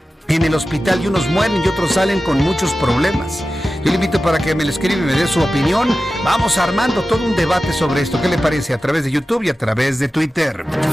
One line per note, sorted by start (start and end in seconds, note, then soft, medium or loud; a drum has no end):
0.40 0.61 A#1 medium
0.40 0.78 F3 medium
0.40 0.79 A#3 medium
0.40 0.66 D4 medium
0.40 0.66 F4 medium
0.40 0.78 F4 medium
0.40 0.77 A#4 medium
0.40 kick medium
0.40 closed hi-hat medium
0.66 0.86 A#1 medium
0.66 1.13 G4 medium
0.66 1.13 A#4 medium
0.66 closed hi-hat medium
0.78 1.15 F3 soft
0.78 1.15 A#3 soft
0.78 1.15 F4 soft
0.78 1.16 A#4 medium
0.91 1.11 A#1 medium
0.91 snare medium
0.91 closed hi-hat medium
1.15 1.36 C2 medium
1.15 1.40 A#2 medium
1.15 1.40 D3 medium
1.15 1.38 F3 medium
1.15 1.40 A#3 medium
1.15 1.42 F4 medium
1.15 1.40 F4 medium
1.15 1.41 G4 medium
1.15 1.40 A#4 medium
1.15 1.41 A#4 medium
1.15 kick medium
1.15 closed hi-hat medium
1.39 1.61 A#1 medium
1.39 1.63 F3 medium
1.39 1.65 A#3 soft
1.39 1.88 A#4 medium
1.39 1.87 D5 medium
1.39 kick medium
1.39 closed hi-hat medium
1.64 1.86 A#1 medium
1.64 2.14 F3 soft
1.64 2.16 F4 medium
1.64 kick medium
1.64 closed hi-hat medium
1.90 2.10 A#1 medium
1.90 2.15 F4 medium
1.90 2.14 A4 medium
1.90 snare loud
1.90 closed hi-hat medium
2.14 2.35 A#1 loud
2.14 2.38 F3 medium
2.14 2.40 A#3 medium
2.14 2.40 F4 medium
2.14 2.40 G4 soft
2.14 2.39 A#4 medium
2.14 2.41 A#4 medium
2.14 closed hi-hat medium
2.39 2.60 D2 loud
2.39 2.77 F3 medium
2.39 2.78 D4 medium
2.39 2.65 F4 medium
2.39 2.76 F4 medium
2.39 2.64 A4 medium
2.39 2.75 A4 medium
2.39 kick loud
2.39 closed hi-hat medium
2.65 2.85 D2 medium
2.65 2.90 A4 medium
2.65 2.89 C5 medium
2.65 snare soft
2.65 closed hi-hat medium
2.76 3.14 D4 soft
2.76 3.14 F4 soft
2.76 3.14 A4 soft
2.89 3.10 D2 loud
2.89 3.14 F4 medium
2.89 3.14 A#4 medium
2.89 snare medium
2.89 closed hi-hat medium
3.13 3.35 D#2 medium
3.13 3.39 D3 medium
3.13 3.38 F3 medium
3.13 3.39 D4 medium
3.13 3.40 F4 medium
3.13 3.62 F4 medium
3.13 3.62 A4 medium
3.13 3.41 A4 medium
3.13 kick medium
3.13 closed hi-hat medium
3.38 3.60 D2 loud
3.38 3.63 F3 medium
3.38 3.64 D4 medium
3.38 3.65 F4 medium
3.38 closed hi-hat medium
3.42 3.66 A4 medium
3.64 3.85 D2 loud
3.64 4.12 F3 medium
3.64 4.14 D4 medium
3.64 3.90 D#4 medium
3.64 4.15 F4 medium
3.64 3.89 G4 medium
3.64 4.15 A4 medium
3.64 kick medium
3.64 closed hi-hat medium
3.88 4.10 D2 medium
3.88 4.15 D4 medium
3.88 4.13 F4 medium
3.88 snare loud
3.88 closed hi-hat medium
4.13 4.35 D2 loud
4.13 4.38 F3 medium
4.13 4.39 D4 medium
4.13 4.40 D4 medium
4.13 4.40 F4 medium
4.13 4.41 A4 medium
4.13 kick medium
4.13 closed hi-hat medium
4.38 4.60 G1 loud
4.38 4.76 G3 medium
4.38 4.77 A#3 medium
4.38 4.76 D4 medium
4.38 4.65 D4 medium
4.38 4.65 G4 medium
4.38 4.74 A#4 medium
4.38 kick medium
4.38 closed hi-hat medium
4.65 4.85 G1 medium
4.65 5.12 G4 medium
4.65 5.12 A#4 medium
4.65 closed hi-hat medium
4.76 5.14 A#3 medium
4.76 5.15 D4 medium
4.76 5.14 A#4 medium
4.80 5.14 G3 soft
4.89 5.10 G1 medium
4.89 snare loud
4.89 closed hi-hat medium
5.14 5.35 A1 medium
5.14 5.39 G2 medium
5.14 5.39 D3 medium
5.14 5.37 G3 medium
5.14 5.39 A#3 medium
5.14 5.40 D4 medium
5.14 5.40 G4 medium
5.14 5.40 A#4 medium
5.14 kick medium
5.14 closed hi-hat medium
5.38 5.60 G1 medium
5.38 5.63 G3 medium
5.38 5.64 A#3 medium
5.38 5.65 D4 medium
5.38 5.87 A#4 medium
5.38 5.87 D5 medium
5.38 kick medium
5.38 closed hi-hat medium
5.42 5.66 A#4 medium
5.63 5.85 G1 medium
5.63 6.12 G3 medium
5.63 6.14 A#3 medium
5.63 6.15 D4 medium
5.63 5.86 A#4 medium
5.63 kick medium
5.63 closed hi-hat medium
5.68 6.17 A#4 medium
5.86 6.09 G1 medium
5.86 6.11 C5 loud
5.86 snare loud
5.86 closed hi-hat medium
5.90 6.15 G4 medium
5.90 6.15 A#4 medium
6.11 6.34 G1 medium
6.11 6.38 G3 medium
6.11 6.39 A#3 medium
6.11 6.39 A4 soft
6.11 7.83 A#4 medium
6.11 6.39 C5 medium
6.11 closed hi-hat medium
6.16 6.40 D4 medium
6.16 6.40 A#4 medium
6.38 6.60 F1 loud
6.38 6.76 F3 soft
6.38 6.77 C4 medium
6.38 6.64 F4 medium
6.38 6.76 F4 medium
6.38 6.63 A#4 medium
6.38 kick loud
6.38 closed hi-hat medium
6.63 6.84 F1 medium
6.63 6.89 A#4 medium
6.63 6.89 D5 medium
6.63 snare soft
6.63 closed hi-hat medium
6.76 7.13 C4 soft
6.76 7.14 F4 medium
6.76 7.14 A#4 medium
6.88 7.09 F1 medium
6.88 7.14 F4 medium
6.88 7.13 C5 medium
6.88 snare loud
6.88 closed hi-hat medium
7.13 7.40 G1 medium
7.13 7.38 F3 medium
7.13 7.39 C4 medium
7.13 7.40 F4 medium
7.13 7.61 G4 medium
7.13 7.61 A#4 medium
7.13 7.40 A#4 medium
7.13 kick medium
7.13 closed hi-hat medium
7.38 7.59 F1 loud
7.38 7.63 F3 medium
7.38 7.65 C4 medium
7.38 7.65 F4 medium
7.38 kick medium
7.38 closed hi-hat medium
7.42 7.65 A#4 medium
7.63 7.84 F1 medium
7.63 8.12 F3 medium
7.63 8.12 C4 medium
7.63 7.89 D#4 soft
7.63 8.14 F4 medium
7.63 7.88 G4 medium
7.63 kick medium
7.63 closed hi-hat medium
7.67 8.15 A#4 medium
7.87 8.08 F1 medium
7.87 8.14 C4 medium
7.87 8.12 F4 medium
7.87 snare soft
8.12 8.33 F1 medium
8.12 8.38 F3 medium
8.12 8.38 C4 medium
8.12 8.37 D4 medium
8.12 8.38 F4 medium
8.12 8.39 F4 medium
8.12 8.39 A#4 medium
8.12 snare medium
8.25 snare medium
8.38 8.61 A#1 medium
8.38 8.58 A#2 medium
8.38 8.58 D3 medium
8.38 8.59 F3 medium
8.38 8.59 A#3 medium
8.38 8.61 D4 medium
8.38 8.59 D4 medium
8.38 8.59 A#4 medium
8.38 kick medium
8.38 crash medium